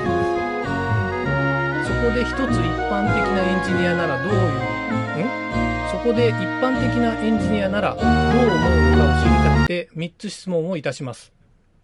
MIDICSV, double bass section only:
0, 0, Header, 1, 2, 480
1, 0, Start_track
1, 0, Key_signature, -6, "minor"
1, 0, Tempo, 607903
1, 522, Time_signature, 4, 2, 24, 8
1, 3884, Tempo, 617284
1, 7575, End_track
2, 0, Start_track
2, 0, Title_t, "Double bass section"
2, 0, Program_c, 0, 48
2, 43, Note_on_c, 0, 41, 59
2, 490, Note_off_c, 0, 41, 0
2, 517, Note_on_c, 0, 30, 66
2, 966, Note_off_c, 0, 30, 0
2, 995, Note_on_c, 0, 37, 65
2, 1445, Note_off_c, 0, 37, 0
2, 1474, Note_on_c, 0, 35, 55
2, 1925, Note_off_c, 0, 35, 0
2, 1959, Note_on_c, 0, 34, 58
2, 2408, Note_off_c, 0, 34, 0
2, 2441, Note_on_c, 0, 32, 63
2, 2889, Note_off_c, 0, 32, 0
2, 2921, Note_on_c, 0, 29, 57
2, 3369, Note_off_c, 0, 29, 0
2, 3401, Note_on_c, 0, 33, 60
2, 3853, Note_off_c, 0, 33, 0
2, 3880, Note_on_c, 0, 45, 53
2, 4333, Note_off_c, 0, 45, 0
2, 4360, Note_on_c, 0, 34, 59
2, 4816, Note_off_c, 0, 34, 0
2, 4844, Note_on_c, 0, 46, 52
2, 5299, Note_off_c, 0, 46, 0
2, 5325, Note_on_c, 0, 34, 55
2, 5779, Note_off_c, 0, 34, 0
2, 5810, Note_on_c, 0, 29, 54
2, 6261, Note_off_c, 0, 29, 0
2, 6289, Note_on_c, 0, 39, 83
2, 6713, Note_off_c, 0, 39, 0
2, 6770, Note_on_c, 0, 39, 83
2, 7190, Note_off_c, 0, 39, 0
2, 7243, Note_on_c, 0, 38, 78
2, 7575, Note_off_c, 0, 38, 0
2, 7575, End_track
0, 0, End_of_file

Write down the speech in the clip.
うん。そこで一つ一般的なエンジニアならどういう、ん？そこで一般的なエンジニアならどう思うのかを知りたくて3つ質問をいたします。